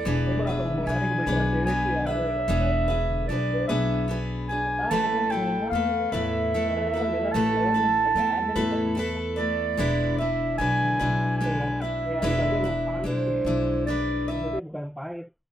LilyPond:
<<
  \new Staff \with { instrumentName = "Clarinet" } { \time 6/8 \key e \phrygian \tempo 4. = 49 d''8 e''8 gis''4 gis''8 e''8~ | e''4 d''8 e''8 r8 gis''8 | a''8 g''8 f''8 e''4. | a''2 r8 d''8~ |
d''8 e''8 gis''4 gis''8 e''8~ | e''4 c''4 d''8 e''8 | }
  \new Staff \with { instrumentName = "Steel-string acoustic guitar" } { \time 6/8 \key e \phrygian <e b d' gis' b'>8 <d' gis' b'>8 <b d' gis' b'>8 <e b d' gis' b'>8 <b d' gis' b'>8 <d' gis' b'>8 | <e b d' gis' b'>8 <d' gis' b'>8 <b d' gis' b'>8 <e b d' gis' b'>8 <b d' gis' b'>8 <d' gis' b'>8 | <a, e a e' a' b'>8 <a e' a' b'>8 <a a' b'>8 <a, e a e' a' b'>8 <a e' a' b'>8 <a e' a' b'>8 | <a, e a e' a' b'>8 <a e' a' b'>8 <a e' a' b'>8 <a, e a e' a' b'>8 <a e' a' b'>8 <a e' a' b'>8 |
<e gis d' e' b'>8 <d' e' b'>8 <gis d' e' b'>8 <e gis d' e' b'>8 <gis d' e' b'>8 <d' e' b'>8 | <e gis d' e' b'>8 <d' e' b'>8 <gis d' e'>8 <e gis d' e'>8 <gis d' e' b'>8 <d' e' b'>8 | }
  \new Staff \with { instrumentName = "Upright bass" } { \clef bass \time 6/8 \key e \phrygian e,,4 b,,8 b,,4. | e,,4 b,,8 b,,4. | a,,4 e,8 e,4. | a,,4 e,8 e,4. |
e,,4 b,,8 b,,4. | e,,4 b,,8 b,,4. | }
>>